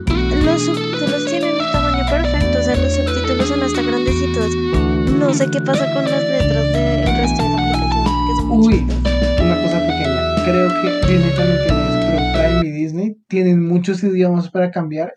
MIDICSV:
0, 0, Header, 1, 6, 480
1, 0, Start_track
1, 0, Tempo, 663717
1, 59, Time_signature, 7, 3, 24, 8
1, 9133, End_track
2, 0, Start_track
2, 0, Title_t, "Lead electric guitar"
2, 0, Program_c, 0, 29
2, 77, Note_on_c, 0, 66, 77
2, 317, Note_off_c, 0, 66, 0
2, 317, Note_on_c, 0, 68, 73
2, 534, Note_off_c, 0, 68, 0
2, 558, Note_on_c, 0, 69, 70
2, 674, Note_off_c, 0, 69, 0
2, 681, Note_on_c, 0, 71, 81
2, 897, Note_off_c, 0, 71, 0
2, 918, Note_on_c, 0, 73, 78
2, 1032, Note_off_c, 0, 73, 0
2, 1032, Note_on_c, 0, 74, 86
2, 1155, Note_off_c, 0, 74, 0
2, 1155, Note_on_c, 0, 76, 89
2, 1399, Note_off_c, 0, 76, 0
2, 1402, Note_on_c, 0, 78, 84
2, 1504, Note_on_c, 0, 76, 93
2, 1518, Note_off_c, 0, 78, 0
2, 1622, Note_off_c, 0, 76, 0
2, 1625, Note_on_c, 0, 74, 84
2, 1963, Note_off_c, 0, 74, 0
2, 1989, Note_on_c, 0, 73, 78
2, 2222, Note_on_c, 0, 71, 80
2, 2237, Note_off_c, 0, 73, 0
2, 2347, Note_off_c, 0, 71, 0
2, 2350, Note_on_c, 0, 69, 81
2, 2457, Note_off_c, 0, 69, 0
2, 2460, Note_on_c, 0, 68, 86
2, 2689, Note_off_c, 0, 68, 0
2, 2710, Note_on_c, 0, 66, 72
2, 3883, Note_off_c, 0, 66, 0
2, 4156, Note_on_c, 0, 76, 84
2, 4384, Note_off_c, 0, 76, 0
2, 4387, Note_on_c, 0, 74, 85
2, 4878, Note_off_c, 0, 74, 0
2, 4881, Note_on_c, 0, 76, 85
2, 5115, Note_on_c, 0, 78, 89
2, 5123, Note_off_c, 0, 76, 0
2, 5236, Note_off_c, 0, 78, 0
2, 5241, Note_on_c, 0, 80, 89
2, 5348, Note_off_c, 0, 80, 0
2, 5352, Note_on_c, 0, 81, 92
2, 5474, Note_off_c, 0, 81, 0
2, 5485, Note_on_c, 0, 78, 83
2, 5599, Note_off_c, 0, 78, 0
2, 5602, Note_on_c, 0, 80, 86
2, 5708, Note_off_c, 0, 80, 0
2, 5727, Note_on_c, 0, 81, 101
2, 5829, Note_on_c, 0, 83, 99
2, 5842, Note_off_c, 0, 81, 0
2, 6052, Note_off_c, 0, 83, 0
2, 6549, Note_on_c, 0, 74, 81
2, 6795, Note_off_c, 0, 74, 0
2, 6800, Note_on_c, 0, 76, 87
2, 7156, Note_off_c, 0, 76, 0
2, 7159, Note_on_c, 0, 78, 80
2, 7268, Note_off_c, 0, 78, 0
2, 7268, Note_on_c, 0, 76, 78
2, 7860, Note_on_c, 0, 74, 84
2, 7883, Note_off_c, 0, 76, 0
2, 7985, Note_off_c, 0, 74, 0
2, 7988, Note_on_c, 0, 73, 90
2, 8232, Note_off_c, 0, 73, 0
2, 8235, Note_on_c, 0, 74, 85
2, 8452, Note_off_c, 0, 74, 0
2, 8463, Note_on_c, 0, 76, 88
2, 8810, Note_off_c, 0, 76, 0
2, 8813, Note_on_c, 0, 78, 90
2, 8926, Note_off_c, 0, 78, 0
2, 8926, Note_on_c, 0, 76, 97
2, 9133, Note_off_c, 0, 76, 0
2, 9133, End_track
3, 0, Start_track
3, 0, Title_t, "Vibraphone"
3, 0, Program_c, 1, 11
3, 52, Note_on_c, 1, 59, 82
3, 226, Note_off_c, 1, 59, 0
3, 291, Note_on_c, 1, 62, 68
3, 465, Note_off_c, 1, 62, 0
3, 532, Note_on_c, 1, 64, 64
3, 706, Note_off_c, 1, 64, 0
3, 767, Note_on_c, 1, 62, 75
3, 1114, Note_off_c, 1, 62, 0
3, 1256, Note_on_c, 1, 59, 70
3, 1430, Note_off_c, 1, 59, 0
3, 1497, Note_on_c, 1, 59, 68
3, 1671, Note_off_c, 1, 59, 0
3, 1746, Note_on_c, 1, 59, 83
3, 1917, Note_off_c, 1, 59, 0
3, 1978, Note_on_c, 1, 62, 71
3, 2152, Note_off_c, 1, 62, 0
3, 2216, Note_on_c, 1, 64, 75
3, 2391, Note_off_c, 1, 64, 0
3, 2463, Note_on_c, 1, 62, 81
3, 2806, Note_off_c, 1, 62, 0
3, 2949, Note_on_c, 1, 59, 78
3, 3120, Note_off_c, 1, 59, 0
3, 3183, Note_on_c, 1, 59, 65
3, 3356, Note_off_c, 1, 59, 0
3, 3423, Note_on_c, 1, 62, 89
3, 3596, Note_off_c, 1, 62, 0
3, 3673, Note_on_c, 1, 64, 78
3, 3842, Note_off_c, 1, 64, 0
3, 3911, Note_on_c, 1, 66, 77
3, 4081, Note_off_c, 1, 66, 0
3, 4149, Note_on_c, 1, 64, 76
3, 4489, Note_off_c, 1, 64, 0
3, 4625, Note_on_c, 1, 62, 85
3, 4797, Note_off_c, 1, 62, 0
3, 4877, Note_on_c, 1, 62, 78
3, 5044, Note_off_c, 1, 62, 0
3, 5109, Note_on_c, 1, 59, 91
3, 5279, Note_off_c, 1, 59, 0
3, 5351, Note_on_c, 1, 62, 72
3, 5520, Note_off_c, 1, 62, 0
3, 5583, Note_on_c, 1, 64, 79
3, 5755, Note_off_c, 1, 64, 0
3, 5821, Note_on_c, 1, 62, 82
3, 6163, Note_off_c, 1, 62, 0
3, 6302, Note_on_c, 1, 59, 79
3, 6474, Note_off_c, 1, 59, 0
3, 6545, Note_on_c, 1, 59, 71
3, 6715, Note_off_c, 1, 59, 0
3, 6779, Note_on_c, 1, 62, 95
3, 7120, Note_off_c, 1, 62, 0
3, 7260, Note_on_c, 1, 66, 72
3, 7431, Note_off_c, 1, 66, 0
3, 7501, Note_on_c, 1, 62, 77
3, 7672, Note_off_c, 1, 62, 0
3, 7741, Note_on_c, 1, 62, 80
3, 7911, Note_off_c, 1, 62, 0
3, 7979, Note_on_c, 1, 64, 75
3, 8150, Note_off_c, 1, 64, 0
3, 8217, Note_on_c, 1, 66, 66
3, 8388, Note_off_c, 1, 66, 0
3, 8456, Note_on_c, 1, 62, 92
3, 8796, Note_off_c, 1, 62, 0
3, 8936, Note_on_c, 1, 66, 77
3, 9107, Note_off_c, 1, 66, 0
3, 9133, End_track
4, 0, Start_track
4, 0, Title_t, "Tine electric piano"
4, 0, Program_c, 2, 4
4, 44, Note_on_c, 2, 52, 54
4, 53, Note_on_c, 2, 57, 56
4, 61, Note_on_c, 2, 62, 52
4, 71, Note_on_c, 2, 66, 65
4, 1712, Note_off_c, 2, 52, 0
4, 1717, Note_off_c, 2, 57, 0
4, 1721, Note_off_c, 2, 62, 0
4, 1725, Note_off_c, 2, 66, 0
4, 1739, Note_on_c, 2, 52, 53
4, 1752, Note_on_c, 2, 57, 58
4, 1759, Note_on_c, 2, 62, 55
4, 1764, Note_on_c, 2, 66, 67
4, 3398, Note_off_c, 2, 52, 0
4, 3405, Note_off_c, 2, 57, 0
4, 3409, Note_off_c, 2, 62, 0
4, 3411, Note_off_c, 2, 66, 0
4, 3415, Note_on_c, 2, 52, 79
4, 3425, Note_on_c, 2, 57, 69
4, 3430, Note_on_c, 2, 62, 65
4, 3443, Note_on_c, 2, 66, 82
4, 5074, Note_off_c, 2, 52, 0
4, 5078, Note_off_c, 2, 57, 0
4, 5081, Note_off_c, 2, 62, 0
4, 5088, Note_off_c, 2, 66, 0
4, 5093, Note_on_c, 2, 52, 66
4, 5102, Note_on_c, 2, 57, 55
4, 5108, Note_on_c, 2, 62, 54
4, 5119, Note_on_c, 2, 66, 71
4, 6749, Note_off_c, 2, 52, 0
4, 6754, Note_off_c, 2, 57, 0
4, 6757, Note_off_c, 2, 62, 0
4, 6762, Note_off_c, 2, 66, 0
4, 6771, Note_on_c, 2, 54, 64
4, 6782, Note_on_c, 2, 59, 58
4, 6789, Note_on_c, 2, 64, 57
4, 6799, Note_on_c, 2, 68, 63
4, 8425, Note_off_c, 2, 54, 0
4, 8430, Note_off_c, 2, 59, 0
4, 8434, Note_off_c, 2, 64, 0
4, 8439, Note_off_c, 2, 68, 0
4, 8447, Note_on_c, 2, 54, 63
4, 8457, Note_on_c, 2, 59, 62
4, 8462, Note_on_c, 2, 64, 62
4, 8471, Note_on_c, 2, 69, 72
4, 9133, Note_off_c, 2, 54, 0
4, 9133, Note_off_c, 2, 59, 0
4, 9133, Note_off_c, 2, 64, 0
4, 9133, Note_off_c, 2, 69, 0
4, 9133, End_track
5, 0, Start_track
5, 0, Title_t, "Upright bass"
5, 0, Program_c, 3, 32
5, 56, Note_on_c, 3, 35, 81
5, 266, Note_off_c, 3, 35, 0
5, 295, Note_on_c, 3, 47, 79
5, 1130, Note_off_c, 3, 47, 0
5, 1257, Note_on_c, 3, 35, 87
5, 1741, Note_off_c, 3, 35, 0
5, 1741, Note_on_c, 3, 40, 90
5, 1952, Note_off_c, 3, 40, 0
5, 1981, Note_on_c, 3, 40, 81
5, 2815, Note_off_c, 3, 40, 0
5, 2946, Note_on_c, 3, 40, 87
5, 3363, Note_off_c, 3, 40, 0
5, 3430, Note_on_c, 3, 38, 92
5, 3638, Note_off_c, 3, 38, 0
5, 3672, Note_on_c, 3, 50, 85
5, 4499, Note_off_c, 3, 50, 0
5, 4629, Note_on_c, 3, 37, 89
5, 5105, Note_off_c, 3, 37, 0
5, 5105, Note_on_c, 3, 35, 96
5, 5314, Note_off_c, 3, 35, 0
5, 5351, Note_on_c, 3, 35, 84
5, 6177, Note_off_c, 3, 35, 0
5, 6308, Note_on_c, 3, 35, 86
5, 6721, Note_off_c, 3, 35, 0
5, 6783, Note_on_c, 3, 40, 90
5, 7610, Note_off_c, 3, 40, 0
5, 7974, Note_on_c, 3, 37, 85
5, 8391, Note_off_c, 3, 37, 0
5, 8453, Note_on_c, 3, 35, 98
5, 9133, Note_off_c, 3, 35, 0
5, 9133, End_track
6, 0, Start_track
6, 0, Title_t, "Drums"
6, 51, Note_on_c, 9, 42, 81
6, 55, Note_on_c, 9, 36, 94
6, 123, Note_off_c, 9, 42, 0
6, 127, Note_off_c, 9, 36, 0
6, 296, Note_on_c, 9, 36, 64
6, 297, Note_on_c, 9, 42, 57
6, 368, Note_off_c, 9, 36, 0
6, 370, Note_off_c, 9, 42, 0
6, 535, Note_on_c, 9, 42, 55
6, 608, Note_off_c, 9, 42, 0
6, 775, Note_on_c, 9, 38, 93
6, 775, Note_on_c, 9, 42, 77
6, 847, Note_off_c, 9, 38, 0
6, 847, Note_off_c, 9, 42, 0
6, 1018, Note_on_c, 9, 42, 58
6, 1091, Note_off_c, 9, 42, 0
6, 1259, Note_on_c, 9, 38, 31
6, 1259, Note_on_c, 9, 42, 69
6, 1260, Note_on_c, 9, 36, 88
6, 1331, Note_off_c, 9, 38, 0
6, 1331, Note_off_c, 9, 42, 0
6, 1333, Note_off_c, 9, 36, 0
6, 1498, Note_on_c, 9, 42, 55
6, 1570, Note_off_c, 9, 42, 0
6, 1739, Note_on_c, 9, 42, 75
6, 1742, Note_on_c, 9, 36, 99
6, 1811, Note_off_c, 9, 42, 0
6, 1814, Note_off_c, 9, 36, 0
6, 1983, Note_on_c, 9, 36, 68
6, 1983, Note_on_c, 9, 42, 59
6, 2055, Note_off_c, 9, 36, 0
6, 2055, Note_off_c, 9, 42, 0
6, 2221, Note_on_c, 9, 42, 57
6, 2293, Note_off_c, 9, 42, 0
6, 2460, Note_on_c, 9, 38, 94
6, 2460, Note_on_c, 9, 42, 65
6, 2532, Note_off_c, 9, 38, 0
6, 2532, Note_off_c, 9, 42, 0
6, 2706, Note_on_c, 9, 42, 54
6, 2779, Note_off_c, 9, 42, 0
6, 2946, Note_on_c, 9, 42, 70
6, 2947, Note_on_c, 9, 36, 91
6, 3018, Note_off_c, 9, 42, 0
6, 3019, Note_off_c, 9, 36, 0
6, 3188, Note_on_c, 9, 38, 31
6, 3188, Note_on_c, 9, 42, 52
6, 3260, Note_off_c, 9, 38, 0
6, 3260, Note_off_c, 9, 42, 0
6, 3429, Note_on_c, 9, 36, 99
6, 3429, Note_on_c, 9, 42, 77
6, 3501, Note_off_c, 9, 36, 0
6, 3502, Note_off_c, 9, 42, 0
6, 3667, Note_on_c, 9, 38, 33
6, 3667, Note_on_c, 9, 42, 60
6, 3669, Note_on_c, 9, 36, 70
6, 3740, Note_off_c, 9, 38, 0
6, 3740, Note_off_c, 9, 42, 0
6, 3741, Note_off_c, 9, 36, 0
6, 3911, Note_on_c, 9, 42, 60
6, 3984, Note_off_c, 9, 42, 0
6, 4152, Note_on_c, 9, 38, 89
6, 4152, Note_on_c, 9, 42, 78
6, 4224, Note_off_c, 9, 38, 0
6, 4224, Note_off_c, 9, 42, 0
6, 4393, Note_on_c, 9, 38, 31
6, 4393, Note_on_c, 9, 42, 61
6, 4465, Note_off_c, 9, 38, 0
6, 4465, Note_off_c, 9, 42, 0
6, 4629, Note_on_c, 9, 42, 72
6, 4630, Note_on_c, 9, 36, 94
6, 4701, Note_off_c, 9, 42, 0
6, 4702, Note_off_c, 9, 36, 0
6, 4872, Note_on_c, 9, 42, 57
6, 4945, Note_off_c, 9, 42, 0
6, 5107, Note_on_c, 9, 42, 81
6, 5109, Note_on_c, 9, 36, 102
6, 5180, Note_off_c, 9, 42, 0
6, 5181, Note_off_c, 9, 36, 0
6, 5349, Note_on_c, 9, 42, 67
6, 5422, Note_off_c, 9, 42, 0
6, 5593, Note_on_c, 9, 42, 68
6, 5665, Note_off_c, 9, 42, 0
6, 5831, Note_on_c, 9, 38, 105
6, 5831, Note_on_c, 9, 42, 79
6, 5903, Note_off_c, 9, 38, 0
6, 5903, Note_off_c, 9, 42, 0
6, 6067, Note_on_c, 9, 36, 71
6, 6069, Note_on_c, 9, 42, 60
6, 6140, Note_off_c, 9, 36, 0
6, 6141, Note_off_c, 9, 42, 0
6, 6306, Note_on_c, 9, 36, 99
6, 6307, Note_on_c, 9, 38, 56
6, 6378, Note_off_c, 9, 36, 0
6, 6379, Note_off_c, 9, 38, 0
6, 6428, Note_on_c, 9, 38, 64
6, 6500, Note_off_c, 9, 38, 0
6, 6548, Note_on_c, 9, 38, 77
6, 6621, Note_off_c, 9, 38, 0
6, 6667, Note_on_c, 9, 38, 92
6, 6739, Note_off_c, 9, 38, 0
6, 6783, Note_on_c, 9, 51, 79
6, 6784, Note_on_c, 9, 36, 110
6, 6855, Note_off_c, 9, 51, 0
6, 6857, Note_off_c, 9, 36, 0
6, 7023, Note_on_c, 9, 51, 61
6, 7095, Note_off_c, 9, 51, 0
6, 7263, Note_on_c, 9, 51, 63
6, 7335, Note_off_c, 9, 51, 0
6, 7500, Note_on_c, 9, 38, 99
6, 7500, Note_on_c, 9, 51, 79
6, 7573, Note_off_c, 9, 38, 0
6, 7573, Note_off_c, 9, 51, 0
6, 7735, Note_on_c, 9, 51, 61
6, 7807, Note_off_c, 9, 51, 0
6, 7972, Note_on_c, 9, 51, 87
6, 7975, Note_on_c, 9, 36, 99
6, 8044, Note_off_c, 9, 51, 0
6, 8048, Note_off_c, 9, 36, 0
6, 8215, Note_on_c, 9, 51, 62
6, 8287, Note_off_c, 9, 51, 0
6, 8451, Note_on_c, 9, 51, 84
6, 8453, Note_on_c, 9, 36, 105
6, 8523, Note_off_c, 9, 51, 0
6, 8526, Note_off_c, 9, 36, 0
6, 8689, Note_on_c, 9, 51, 64
6, 8761, Note_off_c, 9, 51, 0
6, 8934, Note_on_c, 9, 38, 37
6, 8934, Note_on_c, 9, 51, 63
6, 9006, Note_off_c, 9, 38, 0
6, 9006, Note_off_c, 9, 51, 0
6, 9133, End_track
0, 0, End_of_file